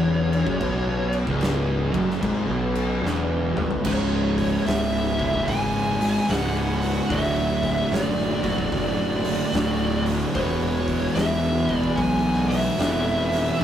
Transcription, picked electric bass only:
Already playing: E1
0.47 F#1
0.61 B1
1.27 C#1
1.94 F#1
2.23 G#1
2.49 B1
3.02 E1
3.55 G1
3.85 C#1
4.65 C#1
5.48 G#1
6.28 C#1
7.11 D1
7.91 F#1
8.72 F#1
9.53 D1
10.35 E1
11.16 E1
11.97 B1
12.78 F1

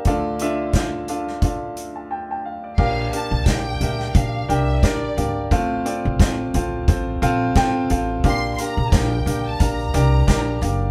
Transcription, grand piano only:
0.07 D2 D3 D4 F4 A4 F5
0.41 D4 F4 A4 E5
0.75 D4 F4 A4 F5
1.09 D4 F4 A4 F5
1.43 D4 F4 A4 F5
1.96 A5
2.11 G5 A5
2.31 G5 A5
2.45 F5
2.64 D5
2.78 A#2 D4 G4 A#4 F5
3.13 D4 G4 A#4 F5
3.47 D4 G4 A#4 F5
3.81 D4 G4 A#4 E5
4.15 D4 G4 A#4 F5
4.49 D4 G4 A#4 G5
4.84 D4 G4 A#4 D5
5.17 D4 G4 A#4 F5
5.52 A2 C4 F4 A4 F5
5.85 C4 F4 A4 D5
6.19 C4 F4 A4 F5
6.55 C4 F4 A4 F5
6.89 C4 F4 A4 C5
7.22 C4 F4 A4 F5
7.56 C4 F4 A4 G5
7.91 C4 F4 A4 F5
8.24 A#2 D4 G4 A#4 F5
8.59 D4 G4 A#4 F5
8.92 D4 G4 A#4 F5
9.26 D4 G4 A#4 F5
9.60 D4 G4 A#4 F5
9.94 D4 G4 A#4 D5
10.27 D4 G4 A#4 D5
10.61 D4 G4 A#4 F5

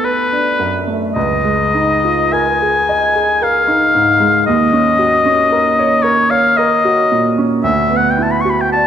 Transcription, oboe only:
0.05 B4
1.14 D#5
2.33 G#5
3.43 F5
4.46 D#5
6.03 C#5
6.30 F5
6.57 D#5
7.64 E5
7.97 F#5
8.11 G5
8.23 A5
8.31 B5
8.41 C#6
8.50 B5
8.61 G5
8.72 A5

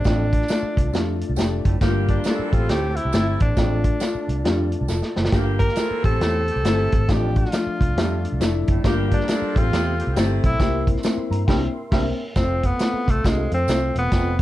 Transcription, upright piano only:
0.05 A3 D4 F4
0.50 A3 D4 F4
0.93 A3 D4 F4
1.36 A3 D4 G4
1.81 G3 A#3 F4
2.25 G3 A#3 F4
2.52 A3 C4 G4
3.13 A3 C4 G4
3.56 G#3 D4 F4
3.61 A3
4.00 A3 D4 F4
4.44 A3 D4 F4
4.88 F4 A4
5.15 A4 C5
5.32 A#3 F4 G4
5.77 A#3 F4 G4
6.04 A3 C4 G4
6.64 A3 C4 A4
7.08 A3 D4 F4
7.53 A3 D4 F4
7.97 G3 D4 E5
8.02 A3
8.40 A3 D4 E4
8.84 G3 A#3 F4
9.29 G3 A#3 F4
9.56 A3 C4 G4
10.16 A3 C4 G4
10.59 A#3 C4 E4
11.03 A#3 C4 E4
11.31 A#5
11.47 A#3 C4 E4 G5
11.92 A#3 C4 E5
12.36 A3 C4 F4
12.80 A3 C4 F4
13.24 A3 C4 F4
13.68 A3 C4 E4
13.74 F4
14.12 A3 C4 F4

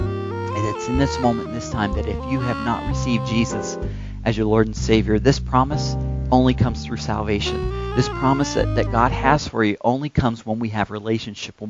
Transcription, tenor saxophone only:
0.06 G4
0.31 A#4
0.51 C5
0.75 A4
1.00 A#4
1.23 G4
1.46 D#4
1.72 C4
1.96 A#3
2.20 C4
2.40 C#4
2.67 D4
2.92 C4
7.45 F#4
7.71 G4
7.92 G#4
8.13 F4
8.39 D4
8.64 D#4
8.87 G3
9.07 A#3

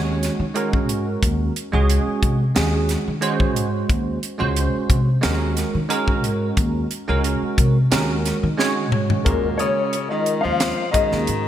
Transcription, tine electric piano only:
Already playing: G#3 C#4 F#4 C#5
0.54 G#3 C#4 F#4 A#4
1.72 G#3 C#4 F#4 G#4
2.55 G#3 C#4 F#4 G#4
3.21 G#3 C#4 F#4 C5
4.38 G#3 C#4 F#4 C5
5.21 G#3 C#4 F#4 A#4
5.89 G#3 C#4 F#4 A#4
7.08 G#3 C#4 F#4 A#4
7.91 G#3 C#4 F#4 A#4
8.57 G#3 C#4 F#4 C#5
9.25 G#3 C#4 F#4 A#4
10.11 G#3 C#4 F4 A#4
10.93 G#3 C#4 F#4 G#4

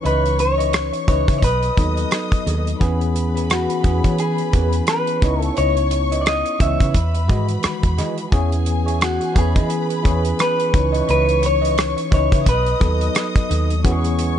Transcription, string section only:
Already playing: C#5 C#6
1.42 D#5 D#6
2.81 B4 B5
5.22 C#5 C#6
6.94 B4 B5
8.32 G#4 G#5
9.35 B4 B5
10.73 C#5 C#6
12.46 D#5 D#6
13.84 C#5 C#6

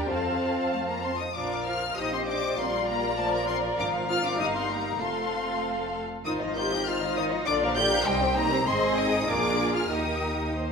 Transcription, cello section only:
0.10 C4
0.73 A3
0.88 A#3
1.04 C4
1.20 D#4
1.36 D4
1.67 F4
1.98 D#4
2.13 C4
2.29 D4
2.59 C4
2.90 A#3
3.19 A3
3.35 A#3
3.49 C4
3.79 D4
4.10 F4
4.24 D4
4.40 D#4
4.55 C4
4.70 A#3
5.01 C4
6.26 D#4
6.56 G4
6.87 F4
7.17 D#4
7.48 D4
7.78 G4
8.07 G3
8.37 A#3
8.67 C4
8.97 D#4
9.28 D4
9.74 F4
9.90 D#4

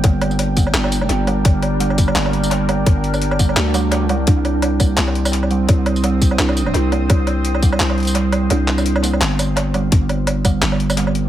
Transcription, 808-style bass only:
0.04 G1
0.74 G1
1.09 G1
1.45 G1
2.15 G1
2.87 G1
3.56 D2
4.05 C#2
4.27 C2
4.98 C2
5.69 C2
6.39 C2
6.74 C2
7.10 C2
7.80 C2
8.51 C2
9.21 G1
9.92 G1
10.62 G1

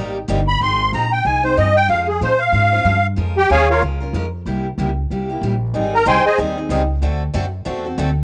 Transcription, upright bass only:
Already playing: G#1
0.29 G1
0.60 G#1
0.92 A#1
1.25 C2
1.57 G2
1.89 F2
2.21 A#2
2.52 G#2
2.84 G2
3.17 F2
3.50 D#2
3.82 C#2
4.13 F2
4.46 C2
4.78 C#2
5.11 C2
5.42 A#1
5.74 G#1
6.06 C2
6.25 muted upright bass stroke
6.38 D#2
6.69 C#2
7.02 D2
7.34 F#2
7.66 E2
7.98 D2

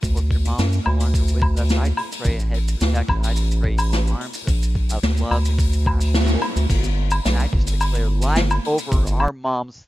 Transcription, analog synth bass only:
0.03 D2
0.59 F#2
0.87 D2
2.25 A1
2.81 D2
3.09 A1
4.47 A#1
5.03 D2
5.31 D2
6.56 D2
6.70 G1
7.25 B1
7.53 G1
8.92 G1

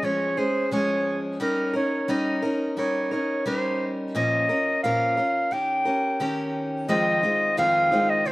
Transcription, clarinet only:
0.04 C#5
0.38 C5
0.73 C#5
1.42 A#4
1.76 C#5
2.10 D#5
2.79 C#5
3.12 C#5
3.47 C5
4.15 D#5
4.84 F5
5.53 G5
6.89 D#5
7.59 F5
8.10 D#5
8.27 C5

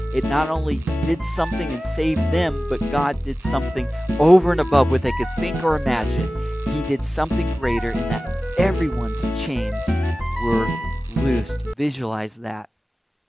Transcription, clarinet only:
Already playing: A4
1.20 C6
1.37 A5
1.53 G5
1.69 E5
2.01 C5
2.17 E5
2.33 A4
2.48 G#4
3.44 B5
3.60 E5
3.76 C#5
3.93 E5
4.08 C#5
4.25 A4
4.41 F#4
4.58 E4
5.06 B5
5.23 F#5
5.38 E5
5.54 F#5
5.70 C#5
5.87 B4
6.04 F#4
6.20 A4
7.63 B5
7.78 F#5
7.94 E5
8.10 F#5
8.25 C#5
8.42 B4
8.58 F#4
8.74 A4
9.56 C5
9.72 E5
9.88 G5
10.03 A5
10.21 C6
10.36 B5
11.49 B4
11.66 A4

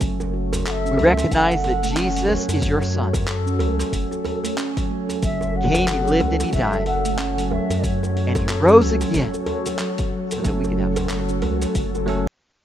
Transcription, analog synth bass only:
0.01 F#1
0.98 C#2
1.31 F#1
2.49 F#2
3.60 C#2
3.92 F#1
5.23 F#1
6.20 C#2
6.53 F#1
7.70 F#2
8.81 C#2
9.14 F#1
10.45 F#1
11.42 C#2
11.75 F#1

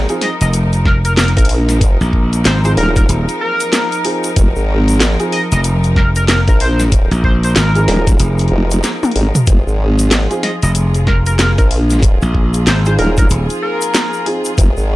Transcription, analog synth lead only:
0.22 D#5
0.41 D#5
0.86 A#4
1.05 A#4
1.17 A#4
1.37 A#4
2.46 C5
2.65 C5
2.78 A#4
2.97 A#4
3.41 A#4
5.33 D#5
5.52 D#5
5.97 A#4
6.16 A#4
6.29 A#4
6.49 A#4
6.61 C5
7.24 C5
7.44 C5
7.57 A#4
10.43 D#5
10.63 D#5
11.07 A#4
11.27 A#4
11.39 A#4
11.58 A#4
12.67 C5
12.86 C5
12.99 A#4
13.18 A#4
13.62 A#4

